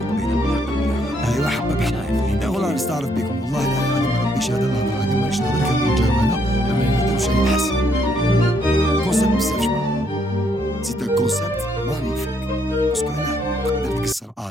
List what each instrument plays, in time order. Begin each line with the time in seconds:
Already playing: double bass section G1, cello section G3
0.01 viola section F3 D4, violin section G4 A#4
0.11 viola section G3 A#3, cello section A3, violin section F4 G4 A5
0.22 double bass section C2, viola section E3 E4, cello section A#3, violin section A#4 C5 A#5
0.34 viola section G3 C4, violin section G4 A#4
0.45 viola section E3 E4, cello section D4, violin section A#4 C5 D6
0.58 viola section G3 C4, violin section G4 A#4
0.67 double bass section C#2, viola section G3 E4, cello section C#4, violin section A4 E5 C#6
0.79 viola section A3 C#4, violin section G4 C#5
0.91 viola section G3 E4, violin section A4 E5
1.02 viola section A3 C#4, cello section D4, violin section G4 C#5 D6
1.13 double bass section D2, viola section F3 D4, cello section E4, violin section A4 F5 E6
1.26 viola section A3 F4, violin section F4 D5
1.37 viola section F3 D4, cello section F4, violin section A4 F5 F6
1.49 viola section A3 F4, violin section F4 D5
1.60 double bass section A#1, cello section F3, viola section F3 D4, violin section F4 D5 F5
1.72 viola section G3 F4, violin section G4 F5
1.84 viola section F3 D4, violin section F4 D5
1.95 cello section G3, viola section G3 F4, violin section G4 F5 G5
2.06 double bass section C2, viola section G3 E4, cello section A3, violin section E4 C5 A5
2.18 viola section C4 G4, violin section G4 E5
2.30 cello section G3, viola section G3 E4, violin section E4 C5 G5
2.43 viola section C4 G4, violin section G4 E5
2.55 double bass section F2, cello section F3, viola section A3 F4, violin section C5 F5
2.68 viola section C4 A4, violin section A4 F5
2.80 viola section A3 F4, violin section C5
2.92 viola section C4 A4, violin section A4 F5
3.04 double bass section F2, viola section A3, violin section C5
3.17 violin section A4 F5
3.28 viola section C4, violin section C5
3.42 violin section A4 F5
3.52 double bass section G1, viola section D3 D5, cello section A#3, violin section G5 A#5
3.65 viola section G3
3.76 viola section A#3, cello section D4, violin section D6
3.89 viola section D4
4.01 double bass section A#1, viola section D3, cello section C4, violin section F5 C6
4.12 viola section F3
4.24 cello section A#3, viola section A#3, violin section A#5
4.36 cello section A3, viola section D4, violin section A5
4.47 double bass section C2, viola section D#3 G4, cello section G3, violin section D#5 G5
4.60 viola section G3
4.72 viola section C4
4.84 viola section D#4
4.93 double bass section G1, viola section C4, violin section G5
5.07 viola section G3
5.18 viola section D#3
5.30 viola section G3
5.40 double bass section D2, viola section D3 F#4, cello section A3, violin section F#5 A5
5.52 viola section F#3
5.64 viola section A3, cello section D4, violin section D6
5.75 viola section D4
5.85 double bass section C2, viola section F#3, cello section C4, violin section A5 C6
5.98 viola section A3
6.09 cello section A#3, viola section C4, violin section A#5
6.21 cello section A3, viola section D4, violin section A5
6.32 double bass section A#1, viola section D3 G4, cello section G3, violin section G5
6.44 viola section G3
6.55 viola section A#3
6.66 viola section D4
6.77 double bass section A#1, viola section A#3, violin section F5
6.89 viola section G3
7.00 viola section D3
7.12 viola section G3
7.23 double bass section C2, viola section D#3, cello section C4, violin section D#5 C6
7.35 viola section G3
7.46 viola section C4, cello section D#4, violin section D#6
7.59 viola section D#4
7.69 double bass section C2, viola section F#3 F#4, cello section D4, violin section D5 D6
7.81 viola section A3
7.93 viola section C4, cello section C4, violin section C6
8.05 cello section A#3, viola section D4, violin section A#5
8.16 double bass section A#1, viola section D3 G4, cello section D4, violin section D5 D6
8.28 viola section G3
8.40 viola section A#3, cello section F4, violin section F6
8.51 viola section D4
8.63 double bass section D#2, viola section D#3, cello section D#4, violin section G5 D#6
8.75 viola section G3
8.86 viola section A#3, cello section D4, violin section D6
8.98 viola section G3, cello section C4, violin section C6
9.09 double bass section C2, viola section D#3 A4, cello section A3, violin section D#5 A5
9.22 viola section A3
9.34 cello section C4, viola section C4, violin section C6
9.46 viola section D#4
9.58 double bass section D2, viola section D3 F#4, cello section A#3, violin section D5 A#5
9.70 viola section F#3
9.83 cello section A3, viola section A3, violin section A5
9.95 viola section C4
10.07 double bass section G2, viola section D3 G4, cello section G3, violin section A#4 G5
10.20 viola section G3
10.33 viola section A#3
10.45 viola section G3
10.57 double bass section D2, viola section D3, violin section C5
10.71 viola section G3
10.82 viola section A#3, violin section A#4
10.96 viola section G3
11.07 double bass section G1, viola section A#4, violin section G5 A#5
11.19 violin section A#5
11.31 viola section D5, violin section D6
11.43 violin section G6
11.54 double bass section A#1, cello section F4, viola section C5, violin section F5 D6
11.68 violin section F6
11.79 viola section A#4, violin section D6
11.91 viola section A4, violin section F6
12.01 double bass section C2, cello section D#4, viola section G4, violin section D#5 C6 D#6
12.12 violin section D#6
12.24 viola section A4, violin section G6
12.36 violin section D#6
12.47 cello section D#4, viola section C5, violin section C6
12.60 violin section D#6
12.72 viola section A#4, violin section G6
12.84 violin section D#6
12.95 double bass section D2, cello section D4, viola section A4, violin section F#5 A5 D6
13.08 violin section D6
13.19 viola section D5, violin section F#6
13.32 violin section A6
13.41 double bass section C2, viola section C5, violin section A5
13.54 violin section C6
13.65 viola section A#4, violin section D6
13.78 viola section A4, violin section F#6
13.87 double bass section A#1, cello section D4, viola section G4, violin section G5 A#5
13.98 violin section D6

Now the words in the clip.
قبيلة بالعقل بالعقل ايوا حبه بحبه شايف مين لا ذاك نستعرف بكم. والله العلي العظيم ما ربي شهاده الهضره هذه مانيش نهضر كمجاملة. غير راني نهضر واش راني نحس. concept بزاف شباب. c'est un concept magnifique parce que علاه تقدر تقصر